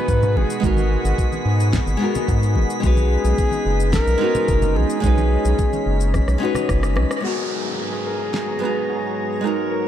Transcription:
Already playing: B2 G#3 B3 D#4 F#4 G#4 B4 B6
0.08 G#2, kick, shaker
0.23 low conga, shaker
0.36 G#1 G#4, high conga
0.50 shaker
0.60 G#1 G#3 B3 D#4, kick, shaker
0.64 F#4 A#4
0.77 high conga, shaker
1.05 G#1, shaker
1.18 kick, shaker
1.32 high conga, shaker
1.45 G#2
1.60 shaker
1.73 kick, snare, high conga, shaker
1.87 G#1, shaker
1.97 G#3 B3 D#4
2.02 F#4 A#4
2.15 high conga, low conga, shaker
2.28 G#2, kick, shaker
2.43 shaker
2.56 G#1, high conga
2.70 shaker
2.80 B1 G#3 B3 C#4 D#4, kick, shaker
2.84 F#4 G#4 B4
2.97 high conga, shaker
3.24 B1, shaker
3.38 kick, shaker
3.51 high conga, shaker
3.65 F#1
3.80 shaker
3.93 A#4, kick, snare, high conga, shaker
4.07 B1, shaker
4.18 G#3 C#4 D#4
4.22 B3 F#4
4.35 high conga, low conga, shaker
4.48 F#1, kick, shaker
4.62 low conga, shaker
4.76 B1 G#4, high conga
4.90 shaker
5.00 B1 G#3 C#4 D#4, kick, shaker
5.05 F#4 B4
5.18 high conga, shaker
5.45 B1, shaker
5.59 kick, shaker
5.73 high conga, shaker
5.86 F#1
6.00 shaker
6.14 kick, cross-stick, high conga, shaker
6.28 B1, cross-stick, shaker
6.38 G#3 C#4 D#4
6.43 F#4 B4
6.55 cross-stick, high conga, low conga, shaker
6.69 F#1, kick, cross-stick, shaker
6.83 cross-stick, shaker
6.96 B1, cross-stick, high conga
7.11 cross-stick, shaker
7.21 G#2 F#3 G#3 B3 D#4 F#4 C#5 A#5 C#6, downlifter
7.25 F#4 G#4 A#4
7.79 G#4
8.07 A#4
8.34 snare
8.59 G#3 B3 D#4 B4
8.63 F#4 A#5
8.89 F#4
9.41 G#3 B3 D#4 G#4
9.45 F#4 A#4 A#5
9.72 A#4

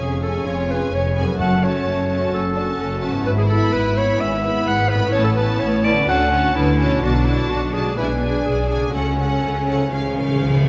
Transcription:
Already playing: F2 G#3 C#4 G#4 G#5
0.00 F1 F2 G#4
0.22 C#4 G#4 A4 G#5
0.45 F1 F2 F4 C#5
0.69 C#4 G#4 B4 G#5
0.92 F1 F2 C#4 C#5
1.15 B3 C#4 G#4 G#5
1.20 F#2
1.25 A3
1.29 C#4
1.34 F#4
1.39 F#1 F#2 A3 C#4 F#4 F#5 A5
1.62 C#4 F#4 C#5 A5
1.85 F#1 F#2
2.09 C#4 F#4 A5
2.32 F#1 F#2 C#4 A4
2.55 C#4 D4 F#4 A5
2.77 F#1 F#2 C#4 A4
3.01 A3 C#4 F#4 A5
3.07 G#2
3.12 B3
3.17 E4
3.25 G#1 G#2 E4 B4
3.38 G#4
3.48 B3 E4 A4 B5
3.73 G#1 G#2 B4
3.95 B3 E4 C#5 B5
4.18 G#1 G#2 C#4 E5
4.42 B3 E4 B5
4.66 G#1 G#2 F#5
4.89 B3 E4 B4 B5
4.95 A2
4.99 A3
5.04 C#4
5.08 E4 C#5
5.13 A1 A2 C#4 E4 A5
5.24 A4
5.35 C#4 E4 B4 A5
5.60 A1 A2 C#5
5.83 C#4 E4 D5 A5
5.90 D3
5.94 A3
5.98 C#4
6.03 D2 F#4 A5
6.07 D3 C#4 D4 F#4 F#5
6.31 C#4 F#4 A5
6.55 D2 D3 B3 E4
6.79 C#4 F#4 A5
6.85 B2
6.89 A3
6.94 D4
6.98 B1 F#4
7.03 B2 D4 F#4 A5
7.15 D4
7.25 D4 E4 F#4 A5
7.49 B1 B2 F#4
7.74 D4 F#4 G#4 A5
7.79 B2
7.84 G#3
7.89 D4
7.93 G#4
7.97 B1 B2 D4 E4 G#4 B4 G#5
8.21 D4 G#4 G#5
8.45 B1 B2 G#4
8.69 D4 G#4 G#5
8.75 C#3
8.80 A3
8.84 C#4
8.89 C#4 F#4
8.93 C#2 C#3 C#4 A4 F#5
9.19 C#4 A4 F#5
9.43 C#2 C#3
9.67 C#4 A4 F#5
9.73 C#3
9.78 G#3
9.82 C#4
9.87 F4
9.91 C#2 C#3 C#4 G#4 F5
10.00 C#3
10.14 C#3 C#4 G#4 F5
10.21 C#3
10.28 C#3
10.36 C#3
10.41 C#2 C#3
10.50 C#3
10.57 C#3
10.64 C#3 C#4 G#4

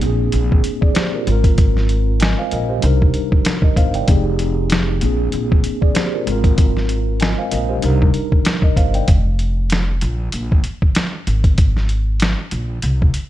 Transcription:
Already playing: A#2
0.00 A#1 A#3 C4 D4, closed hi-hat
0.06 G#4
0.32 A#1, closed hi-hat
0.52 kick
0.64 closed hi-hat
0.81 G#4 D5, kick
0.94 G4 C5, snare, closed hi-hat
1.15 F4 A#4
1.24 G#1 G#2 G#3, closed hi-hat
1.28 C4 F4
1.32 A#4
1.44 kick, closed hi-hat
1.58 kick, closed hi-hat
1.77 snare
1.89 closed hi-hat
2.20 D#5 G#5, snare, closed hi-hat
2.39 C5 F5
2.51 A#1 A#4 D#5, closed hi-hat
2.69 G4 C5
2.77 C3 G3
2.82 C2 D4 D#4, closed hi-hat
2.86 A#4
3.02 kick
3.14 closed hi-hat
3.32 kick
3.45 snare, closed hi-hat
3.62 A#4 D#5, kick
3.76 G1 C5 F5, kick, closed hi-hat
3.94 D5 G5, closed hi-hat
4.07 F1 F3 C4 D#4 G4, kick, closed hi-hat
4.11 G#4
4.39 closed hi-hat
4.70 snare, closed hi-hat
4.97 A#2 A#3, closed hi-hat
5.02 A#1 C4 D4
5.06 G#4
5.32 A#1, closed hi-hat
5.52 kick
5.64 closed hi-hat
5.81 G#4 D5, kick
5.94 G4 C5, snare, closed hi-hat
6.15 F4 A#4
6.23 G#1 G#2 G#3, closed hi-hat
6.28 C4 F4
6.32 A#4
6.44 kick, closed hi-hat
6.58 kick, closed hi-hat
6.77 snare
6.89 closed hi-hat
7.20 D#5 G#5, snare, closed hi-hat
7.38 C5 F5
7.51 A#1 A#4 D#5, closed hi-hat
7.69 G4 C5
7.77 C3 G3
7.81 C2 D4 D#4, closed hi-hat
7.86 A#4
8.02 kick
8.14 closed hi-hat
8.32 kick
8.45 snare, closed hi-hat
8.62 A#4 D#5, kick
8.77 G1 C5 F5, kick, closed hi-hat
8.94 D5 G5, closed hi-hat
9.08 F1, kick, closed hi-hat
9.39 closed hi-hat
9.70 snare, closed hi-hat
10.01 A#1, closed hi-hat
10.32 A#1, closed hi-hat
10.52 kick
10.64 closed hi-hat
10.82 kick
10.95 snare, closed hi-hat
11.27 G#1, closed hi-hat
11.44 kick, closed hi-hat
11.58 kick, closed hi-hat
11.77 snare
11.89 closed hi-hat
12.20 snare, closed hi-hat
12.51 A#1, closed hi-hat
12.82 C2, closed hi-hat
13.02 kick
13.14 closed hi-hat

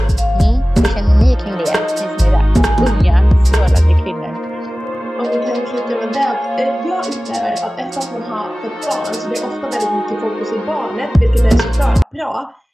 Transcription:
Already playing: G#1 A#3 F4 G#4 C5 C#5
0.09 kick, shaker
0.18 F5, shaker
0.40 F1 F3, kick, shaker
0.73 D#4, kick, low bongo, shaker
0.85 cross-stick, shaker
1.05 C2 F#4
1.18 A4, kick
1.66 D#5, shaker
1.74 cross-stick, shaker
1.88 shaker
1.97 shaker
2.19 G#1 G#3, shaker
2.56 G#5, kick, low bongo, shaker
2.64 cross-stick, shaker
2.78 A#4, low bongo
2.86 cross-stick, shaker
3.00 C5, kick
3.09 C2
3.31 kick
3.45 shaker
3.54 cross-stick, shaker
3.67 kick, shaker
3.76 D#2, shaker
3.98 A#3, shaker
4.03 F4
4.35 shaker
4.43 shaker
4.61 G#4
4.78 C#5
5.24 D#5, shaker
5.32 shaker
5.46 shaker
5.55 shaker
5.77 shaker
6.13 G#5, shaker
6.22 shaker
6.45 F5
7.03 shaker
7.12 shaker
7.26 shaker
7.34 F5, shaker
7.56 F3, shaker
7.77 D#4 F#4
7.93 shaker
8.01 shaker
8.39 A4
8.82 D#5, shaker
8.91 shaker
9.05 shaker
9.13 shaker
9.36 G#3, shaker
9.62 A#4
9.72 G#5, shaker
9.80 shaker
10.06 C5
11.15 A#1 A#3, kick
11.25 F4
11.37 cabasa
11.51 kick, low bongo, shaker
11.55 C#5
11.59 cross-stick
11.73 shaker
11.82 cabasa
11.96 G#4, kick, shaker

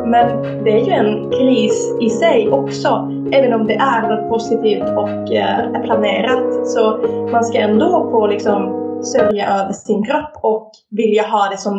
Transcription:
Already playing: F2 F3 B3 F4 G#4 A#4 B4 C#5 D#5
0.21 C#3 C#5
0.59 G#3
0.96 F4 G#4
1.31 C#4 B4
1.70 F4 G#4 A#4
2.08 G#3
2.46 C#3 G#4
2.87 C#4
3.26 F4 G#4
3.65 G#3
4.03 F4 G#4 F5
4.46 C#4
4.81 G#2 D#5
5.58 B3 D#4 A#4
5.93 C#5
6.30 B3 D#4 A#4 B4
7.03 G#2 A#4
7.74 B3 D#4 G#4 A#4
8.47 B3 D#4 A#4
9.18 F#2 D#5

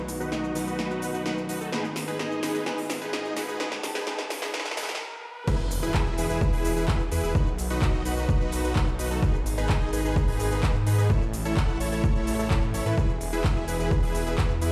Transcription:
Already playing: B1 B2 D#3 F#3 B3 D#4 F#4, riser
0.08 open hi-hat, shaker
0.20 B1 D#4 F#4 B4, shaker
0.32 B1 D#4 F#4 D#5, snare, shaker
0.44 shaker
0.54 B1 D#3 F#3 B3 D#4 F#4 B4, open hi-hat, shaker
0.67 B1 D#4 F#4 B4, shaker
0.79 B1 D#4 F#4 B4, snare, shaker
0.90 B1 D#4 F#4 B4, shaker
1.02 open hi-hat, shaker
1.14 B1 D#4 F#4 B4, shaker
1.26 B1 D#4 F#4 B4, snare, shaker
1.38 shaker
1.49 B1 D#4 F#4 B4, open hi-hat, shaker
1.61 B1 D#4 F#4 A4, shaker
1.71 G#1 G#2 D#3 G#3 B3 D#4 G#4 B4, snare, shaker
1.85 shaker
1.96 snare, open hi-hat, shaker
2.08 G#1 D#4 G#4 B4, shaker
2.19 G#1 D#4 G#4 D#5, snare, shaker
2.32 shaker
2.42 G#1 G#2 D#3 G#3 B3 D#4 G#4 B4, snare, open hi-hat, shaker
2.55 G#1 D#4 G#4 B4, shaker
2.65 G#1 G#2 D#3 G#3 B3 D#4 G#4 B4, snare, shaker
2.78 open hi-hat, shaker
2.90 snare, open hi-hat, shaker
3.01 G#1 D#4 G#4 B4, shaker
3.13 G#2 D#4 G#4 D#5, snare, shaker
3.25 shaker
3.35 G#1 G#2 D#3 G#3 B3 D#4 G#4 B4, snare, open hi-hat, shaker
3.48 G#2 D#4 G#4 B4, shaker
3.59 A1 G#2 C#3 D#3 G#3 B3 D#4 G#4 B4 A5, snare, shaker
3.72 snare, shaker
3.83 snare, open hi-hat, shaker
3.95 A1 D#4 G#4 B4, snare, shaker
4.06 A1 G#2 D#3 G#3 B3 D#4 G#4 B4, snare, shaker
4.19 snare, shaker
4.30 snare, open hi-hat, shaker
4.42 A1 D#4 G#4 B4, snare, shaker
4.53 A1 G#2 D#3 G#3 B3 D#4 G#4 B4, snare, shaker
4.60 snare
4.65 snare, shaker
4.71 snare
4.76 A1 G#2 D#3 G#3 B3 D#4 G#4 B4, snare, open hi-hat, shaker
4.83 snare
4.89 snare, shaker
4.95 snare
5.47 E1 B2 E3 G#3 E4 G#4 B4, kick, crash, impact, shaker
5.60 shaker
5.71 open hi-hat, shaker
5.83 E1 E4 G#4 B4, shaker
5.94 E1 E4 G#4 E5, kick, clap, shaker
6.07 shaker
6.18 E1 E4 G#4 B4, open hi-hat, shaker
6.30 E1 E4 G#4 B4, shaker
6.41 E1 E4 G#4 B4, kick, shaker
6.53 E1 E4 G#4 B4, open hi-hat, shaker
6.65 open hi-hat, shaker
6.76 E1 E4 G#4 B4, shaker
6.88 E1 E4 G#4 B4, kick, clap, shaker
7.00 shaker
7.12 E2 E4 G#4 B4, open hi-hat, shaker
7.23 E1 E4 G#4 B4, shaker
7.35 B1 B2 D#3 F#3 D#4 F#4 B4, kick, shaker
7.47 shaker
7.58 open hi-hat, shaker
7.70 B1 D#4 F#4 B4, shaker
7.82 B1 D#4 F#4 D#5, kick, clap, shaker
7.94 shaker
8.05 B1 D#4 F#4 B4, open hi-hat, shaker
8.17 B1 D#4 F#4 B4, shaker
8.29 B1 D#4 F#4 B4, kick, shaker
8.40 B1 D#4 F#4 B4, shaker
8.52 open hi-hat, shaker
8.64 B1 D#4 F#4 B4, shaker
8.76 B1 D#4 F#4 B4, kick, clap, shaker
8.88 shaker
8.99 B1 D#4 F#4 B4, open hi-hat, shaker
9.11 B1 D#4 F#4 A4, shaker
9.23 G#1 D#3 G#3 D#4 G#4 B4, kick, shaker
9.35 shaker
9.46 open hi-hat, shaker
9.58 G#1 D#4 G#4 B4, shaker
9.69 G#1 D#4 G#4 D#5, kick, clap, shaker
9.82 shaker
9.93 G#1 D#4 G#4 B4, open hi-hat, shaker
10.04 G#1 D#4 G#4 B4, shaker
10.16 G#1 D#4 G#4 B4, kick, shaker
10.28 G#1 D#4 G#4 B4, open hi-hat, shaker
10.40 open hi-hat, shaker
10.51 G#1 D#4 G#4 B4, shaker
10.63 G#2 D#4 G#4 B4, kick, clap, shaker
10.75 shaker
10.87 G#2 D#4 G#4 B4, open hi-hat, shaker
10.98 G#2 D#4 G#4 B4, shaker
11.10 A1 C#3 E3 A3 E4 A4 C#5, kick, shaker
11.22 shaker
11.33 open hi-hat, shaker
11.45 A1 E4 A4 C#5, shaker
11.57 A1 E4 A4 F#5, kick, clap, shaker
11.69 shaker
11.80 A1 E4 A4 C#5, open hi-hat, shaker
11.92 A1 E4 A4 C#5, shaker
12.04 A1 E4 A4 C#5, kick, shaker
12.15 A1 E4 A4 C#5, shaker
12.27 open hi-hat, shaker
12.39 A1 E4 A4 C#5, shaker
12.51 A2 E4 A4 C#5, kick, clap, shaker
12.63 shaker
12.74 A1 E4 A4 C#5, open hi-hat, shaker
12.86 A2 E4 A4 B4, shaker
12.97 E1 B2 G#3 E4 G#4 B4, kick, shaker
13.10 shaker
13.21 open hi-hat, shaker
13.33 E1 E4 G#4 B4, shaker
13.44 E1 E4 G#4 E5, kick, clap, shaker
13.56 shaker
13.68 E1 E4 G#4 B4, open hi-hat, shaker
13.80 E1 E4 G#4 B4, shaker
13.91 E1 E4 G#4 B4, kick, shaker
14.03 E1 E4 G#4 B4, open hi-hat, shaker
14.15 open hi-hat, shaker
14.26 E1 E4 G#4 B4, shaker
14.38 E2 E4 G#4 B4, kick, clap, shaker
14.50 shaker
14.62 E2 E4 G#4 B4, open hi-hat, shaker

